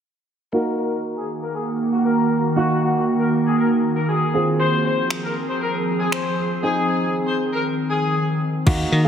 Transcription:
0.53 D#3 A#3 D#4 F#4 A#4
0.78 A#4
1.17 G#4
1.42 A#4
1.55 G#4
1.93 F#4
2.06 A#4
2.56 A#3 D#4 F#4
2.82 F#4
3.20 A#4
3.46 G#4
3.58 A#4
3.96 A#4
4.09 G#4
4.34 F3 C4 F4 G#4
4.60 C5
4.85 C5
5.11 finger snap
5.23 A#4
5.49 C5
5.61 A#4
6.00 G#4
6.12 C5, finger snap
6.63 D#3 C4 D#4 G#4
6.88 G#4
7.27 C5
7.52 A#4
7.90 G#4
8.66 D#2 A#3 D#4 F#4, kick, crash
8.92 D#3

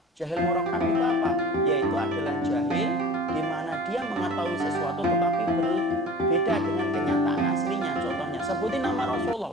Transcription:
0.36 F3 F4 C5
0.66 G4
0.73 F4
0.80 F3 E4
0.95 C4
1.09 D5
1.25 F4
1.39 F4
1.54 G4
1.68 D5
1.82 G2 E4
1.97 E5
2.11 D5
2.26 D3
2.42 D4
2.70 F3 C4 C5
3.00 G4
3.14 F4
3.28 C4 F4
3.43 D5
3.72 F4
4.02 D5
4.16 G2
4.30 E5
4.45 D5
4.60 D3
4.75 G4
5.04 F3 F4 C5
5.33 G4
5.47 F3 E4
5.63 C4
5.77 D5
5.90 F4
6.06 F4
6.20 G4
6.35 D5
6.48 G2 E4
6.64 E5
6.79 D5
6.94 D3
7.07 D4 G4
7.37 F3 C4 C5
7.66 G4
7.81 F4
7.96 C4 F4
8.03 F4
8.10 F4 D5
8.19 F4
8.27 F4
8.34 F4
8.39 F4
8.48 F4
8.56 F4
8.64 F4
8.69 F4 D5
8.79 F4
8.83 G2 F4
8.93 F4
8.98 F4 E5
9.08 F4
9.13 F4 D5
9.24 D3 F4

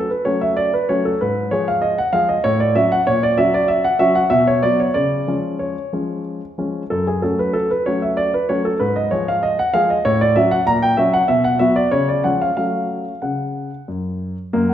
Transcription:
0.10 B4
0.25 F#3 A3 C#4 C#5
0.41 E5
0.57 D5
0.74 B4
0.89 F#3 A3 C#4 C#5
1.05 A4
1.21 G#2 B4
1.51 F3 G#3 G#4 C#5
1.68 F5
1.82 D#5
1.98 F#5
2.13 F3 G#3 G#4 F5
2.29 D#5
2.44 A2 C#5
2.60 D5
2.75 F#3 C#4 F#4 E5
2.92 F#5
3.07 A#2 C#5
3.23 D5
3.38 F#3 C#4 F#4 E5
3.54 D5
3.68 E5
3.84 F#5
3.99 F#3 C#4 F#4 E5
4.15 F#5
4.30 B2 E5
4.47 C#5
4.63 F#3 B3 F#4 D5
4.80 C#5
4.94 C#3 D5
5.27 F3 G#3 C#4
5.59 C#5
5.93 F3 G#3 C#4
6.58 F3 G#3 C#4
6.90 F#2 A4
7.07 G#4
7.22 F#3 A3 C#4 A4
7.39 B4
7.53 A4
7.71 B4
7.86 F#3 A3 C#4 C#5
8.02 E5
8.17 D5
8.34 B4
8.49 F#3 A3 C#4 C#5
8.65 A4
8.80 G#2 B4
8.96 D#5
9.11 F3 G#3 G#4 C#5
9.28 F5
9.43 D#5
9.59 F#5
9.74 F3 G#3 G#4 F5
9.90 D#5
10.05 A2 C#5
10.21 D5
10.36 F#3 C#4 F#4 E5
10.51 F#5
10.67 A#2 A#5
10.82 G5
10.97 F#3 C#4 F#4 E5
11.14 F#5
11.28 B2 E5
11.44 F#5
11.59 F#3 B3 F#4 E5
11.76 D5
11.91 C#3 C#5
12.09 D5
12.24 F3 G#3 C#4 F#5
12.42 F5
12.57 F#3 A3 C#4 F5
13.22 C#3 F#5
13.88 F#2
14.53 F#2 A#3
14.69 F#5

